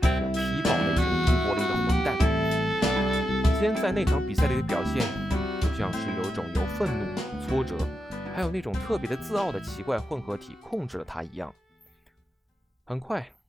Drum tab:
HH |xxxxxxx|xxxxxxx|xxxxxxx|xxxxxxx|
SD |--o----|--o-o--|--o-o--|--o----|
BD |o--oo-o|o---o-o|o--oo--|o--oo-o|

HH |xxxxxxx|xxxxxxx|
SD |--o----|-------|
BD |o--oo--|o--oo-o|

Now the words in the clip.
要踢爆那群都柏林的混蛋。吉恩在那场比赛里的表现，就像是有种由愤怒、挫折。还有那种特别的自傲的奇怪混合体控制了他一样。很快，